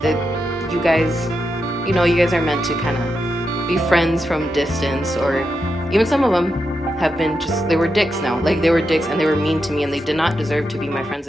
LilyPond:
<<
  \new Staff \with { instrumentName = "Upright piano" } { \time 12/8 \key g \dorian \tempo 4. = 65 << { r1. | r1 r4 g''8 a''8 | r1. | } \\ { <a' bes' f''>1. | <f' c'' e''>1. | <a' bes' f''>1. | } >> }
  \new Staff \with { instrumentName = "Tenor saxophone" } { \time 12/8 \key g \dorian c'8 f'8 d'8 c'8 f'8 d'8 c'8 f'8 d'8 c'8 f'8 d'8~ | d'8 r8 g8 a8 c'8 d'4 r2 r8 | r4 g8 g8 c'8 g'4 r2 g'8 | }
  \new Staff \with { instrumentName = "Tonewheel organ" } { \time 12/8 \key g \dorian <bes fis' gis''>8 <bes f' g'>1~ <bes f' g'>4. | <fis c' d'>8 <c' d' f'>1~ <c' d' f'>4. | <g f' g'>1. | }
  \new Staff \with { instrumentName = "Fingered electric bass" } { \clef bass \time 12/8 \key g \dorian g,,4. bes,,4. a,,4. bes,,4. | d,4. e,4. f,4. d,4. | g,4. f,4. g,4. a,4. | }
>>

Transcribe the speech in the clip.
that you guys, you know, you guys are meant to kind of be friends from distance or Yeah. even some of them have been just they were dicks now like they were dicks and they were mean to me and they did not deserve to be my friends